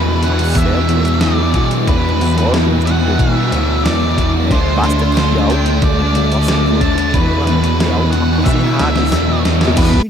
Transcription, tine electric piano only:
Already playing: E2
0.56 E2
0.89 E2
1.22 E2
1.54 B2
1.87 E2
2.21 E2
2.53 E2
3.19 B2
3.52 D2
3.85 E2
4.18 E2
4.51 D2
4.83 D2
5.17 D2
5.82 D2
6.16 D2
6.48 D2
6.81 D#2
7.14 E2
7.47 E2
7.80 E2
8.46 B2
8.79 D2
9.12 E2
9.46 E2
9.77 E2

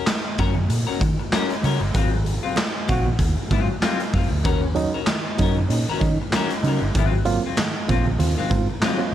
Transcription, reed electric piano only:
4.43 D#3
4.75 F#3 C#4 D#4
4.93 C#4 D#4
5.07 D#3
5.38 F#3 C#4 D#4
5.56 C#4 D#4
5.69 C#4 D#4
5.87 D#3
5.99 C#4 D#4
6.31 D#3
6.63 F#3 C#4 D#4
6.81 C#4 D#4
6.94 G#2 D#3
7.25 F#3 A#3 C4 F4
7.43 C4 F4
7.57 G#2 D#3
7.88 F#3 A#3 C4 F4
8.06 C4 F4
8.19 C4 F4
8.36 G#2 D#3
8.50 C4 F4
8.81 G#2 D#3
8.98 F#3 A#3 C4 F4

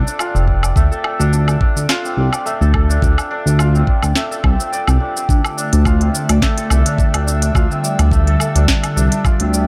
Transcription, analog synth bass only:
0.35 F1
0.76 D2
1.20 D2
1.76 D2
2.17 C2
2.61 D2
3.02 D2
3.46 D2
4.03 D2
4.44 C2
4.88 C2
5.29 D2
5.73 D2
6.29 D2
6.71 C2
7.14 D2
7.55 D2
7.99 D2
8.55 D2
8.96 C2
9.40 D2

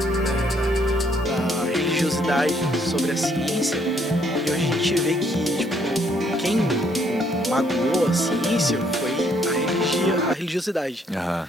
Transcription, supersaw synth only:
Already playing: A#3 F4 A4 D5
1.25 F3 C4 A4 C5
3.23 D3 D4 E5
5.21 G3 A#3
7.20 A#3 A4 D5
9.18 F3 A4 C5

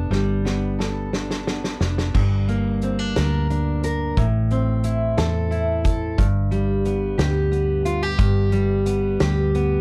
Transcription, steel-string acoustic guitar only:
Already playing: G3 B3 D4 A4
0.11 G3
0.45 B3
0.79 A4
1.13 D4
1.47 B3
1.80 D4
2.14 G2
2.48 A#3
2.83 C4
2.99 D4
3.16 A#4
3.50 D4
3.84 A#4
4.17 A2
4.51 C4
4.84 E4
5.17 A4
5.51 E4
5.84 A4
6.18 G2
6.51 G3
6.85 B3
7.18 G4
7.52 B3
7.85 F4
8.03 G4
8.18 G2
8.52 G3
8.86 B3
9.20 G4
9.55 B3

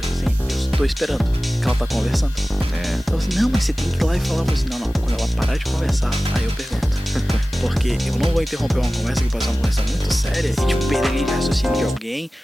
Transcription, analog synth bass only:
0.03 F1
0.39 C2
1.10 A#1
1.20 A#1
1.90 C2
2.37 G1
2.50 G1
2.84 A#1
3.08 G1
3.78 F1
4.15 C2
4.85 A#1
4.95 A#1
5.65 C2
6.02 G1
6.72 A#1
6.83 G1
7.53 F1
7.89 C2
8.60 A#1
8.70 A#1
9.40 C2
9.77 G1
10.00 G1
10.24 A#1
10.47 C2
10.58 G1
11.28 F1
11.65 C2

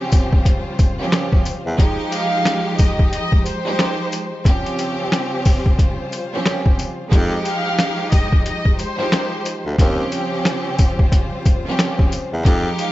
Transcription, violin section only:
2.12 F5
2.78 D#5
3.12 D#5
3.45 C5
7.46 F5
8.11 D#5
8.45 D#5
8.78 C5
12.78 F5

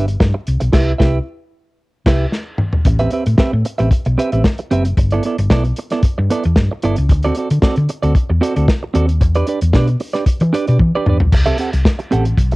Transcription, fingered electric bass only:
Already playing: G1
0.20 G2
0.48 C2
0.62 B1
0.73 C2
1.00 C2
2.06 C2
2.86 A1
3.27 A2
3.53 A2
3.80 A1
4.06 B1
4.33 A1
4.72 F#1
4.98 G1
5.38 G1
5.51 B1
6.03 muted fingered electric bass stroke
6.19 G2
6.45 E2
6.57 G2
6.84 G1
6.98 C#2
7.10 D2
7.51 D3
7.77 D3
8.03 D2
8.30 E2
8.56 D2
8.95 D#2
9.21 E2
9.62 E2
9.74 B2
10.26 muted fingered electric bass stroke
10.41 E3
10.68 B2
10.80 E3
11.07 E2
11.21 B1
11.33 C2
11.74 C2
12.13 A1
12.38 B1

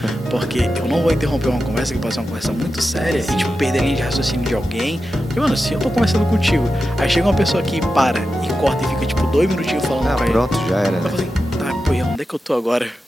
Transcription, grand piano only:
0.08 C#3 G#3 A#3
0.26 D#4 D#5
0.60 F4 C5 C#5 F5
0.92 C#3 G#3 C4 D#4 D#5
1.10 C#4 G#4 A#4 C#5
1.43 C#3 G#3 C4
1.94 C#3 G#3 C4
2.94 D#3 F#3 C#4 F#4 C#5 D#5 F#5
3.29 G#4 G#5
3.62 F#4 C#5 D#5 F#5
3.79 F4 A#4 C#5 F5
4.12 C#3 G#3 C4
5.47 C3 C#3 G#3
5.64 D#4 D#5
5.81 F4 C5 C#5 F5
5.97 C#3 G#3 C4 F#4 F#5
6.15 G#4 C#5 F5 G#5
6.48 A#4 C#5 F5 A#5
6.98 F4 C5 C#5 F5
7.15 F#4 F#5
7.31 C3 C#3 G#3 G#4 C#5 F5 G#5
7.48 A#4 C#5 F5 A#5
7.82 C5 F5 G#5 C6
8.15 G#3 A3 D#4
8.32 F#4 F#5
8.50 G#4 D#5 F5 G#5
8.66 A4 D#5 F5 A5
8.83 C5 G#5 A5 C6
8.99 G#3 A3 D#4
9.17 C5 G#5 A5 C6
9.50 F#3 C#4 F4
9.67 F#4 C#5 D#5 F#5
9.84 G#4 G#5
10.01 A#4 F5 F#5 A#5
10.19 C5 C6
10.52 C#5 F#5 A#5 C#6
10.85 G#3 C4 C#4
11.53 F#3 C#4 F4
11.70 A#5
11.87 F#5
12.04 F5

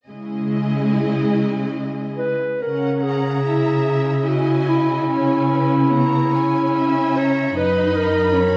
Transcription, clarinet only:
2.17 B4
2.62 A#4
3.02 G#4
4.28 F#4
4.69 E4
7.17 C#5
7.56 B4
7.96 A#4

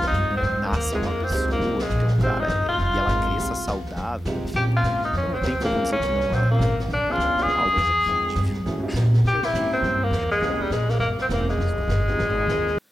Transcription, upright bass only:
0.01 C2
0.12 G2
0.42 G#2
0.72 D#2
1.01 F2
1.30 C#2
1.60 C2
1.90 A#1
2.18 G#1
2.48 G1
2.67 muted upright bass stroke
2.78 F1
3.07 G#1
3.38 C2
3.68 D#2
3.97 F2
4.25 C3
4.44 muted upright bass stroke
4.54 A#2
4.83 G#2
5.13 F2
5.32 muted upright bass stroke
5.42 D#2
5.71 C#2
6.00 C2
6.30 A#1
6.59 G#1
6.88 B1
7.05 muted upright bass stroke
7.18 C#2
7.35 muted upright bass stroke
7.46 D2
7.65 muted upright bass stroke
7.76 E2
8.06 F2
8.36 G2
8.66 G#2
8.94 A#2
9.24 C3
9.53 G#2
9.82 G2
10.11 E2
10.41 C2
10.59 muted upright bass stroke
10.70 A#1
10.99 G1
11.29 E1
11.58 F1
11.88 G1
12.19 G#1
12.47 D#2

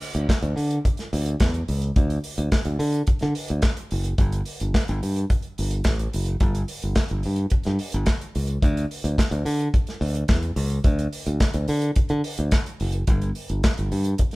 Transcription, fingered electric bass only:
0.15 D2
0.42 D2
0.56 D3
1.13 D2
1.41 E2
1.69 C#2
1.96 D2
2.38 D2
2.65 D2
2.79 D3
3.23 D3
3.50 D2
3.92 F#1
4.19 G1
4.61 G1
4.89 G1
5.03 G2
5.59 G1
5.86 A1
6.14 F#1
6.41 G1
6.84 G1
7.11 G1
7.26 G2
7.52 muted fingered electric bass stroke
7.67 G2
7.94 G1
8.36 C#2
8.63 D2
9.04 D2
9.31 D2
9.45 D3
10.01 D2
10.29 E2
10.56 C#2
10.84 D2
11.27 D2
11.54 D2
11.69 D3
11.96 muted fingered electric bass stroke
12.10 D3
12.39 D2
12.81 F#1
13.08 G1
13.50 G1
13.79 G1
13.92 G2

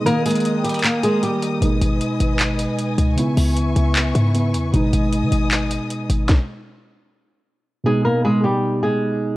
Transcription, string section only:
Already playing: D#5 D#6
0.06 A#4 G5
1.62 B4 D#5 G#5
3.18 B4 E5 C#6
4.73 D#5 G#5 D#6

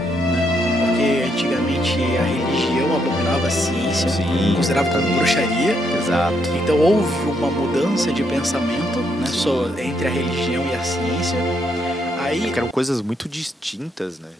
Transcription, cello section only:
0.05 F2
0.84 F2
1.61 F2
2.37 F2
3.13 F2
3.87 F2
4.60 F2
5.33 F2
6.10 F2
6.92 F2
7.80 F2
8.77 F2
9.85 F2

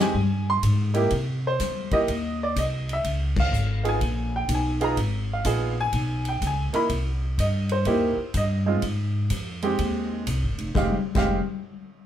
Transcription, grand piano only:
Already playing: G#3 C4
0.00 D#4 G4 G#5
0.50 C6
0.94 A#3 D#4 E4 G4
1.47 C5
1.92 A#3 D#4 E4 G4 D#5
2.43 D5
2.59 D#5
2.93 E5
3.40 F5
3.83 B3 D#4 F4 G#4
3.89 G#5
4.36 G5
4.55 G#5
4.81 B3 D#4 F4 G#4 A#5
5.33 F5
5.45 B3 D#4 F4 G#4
5.80 G#5
6.29 G5
6.47 G#5
6.73 A#3 D#4 E4 A#4 B5
7.40 D#5
7.72 C5
7.86 A#3 D#4 E4 G4
8.37 D#5
8.66 G#3 C4 D#4 F4
9.63 G#3 C4 D#4 G4
10.76 G#3 C4 D#4 G4 F5
11.15 G#3 C4 D#4 G4 F5

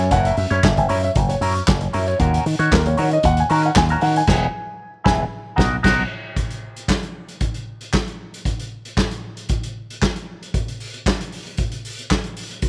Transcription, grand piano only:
Already playing: G#5
0.12 F#5
0.26 E5
0.38 E5
0.52 C#5
0.65 E5
0.78 E5
0.90 C#5
1.04 E5
1.29 C#5
2.73 A#4
2.87 C#5
3.00 C#5
3.13 D#5
3.25 F#5
3.40 G#5
3.52 A#5
3.66 F#5
3.77 G#5
3.91 A#5
4.02 F#5
4.17 G#5

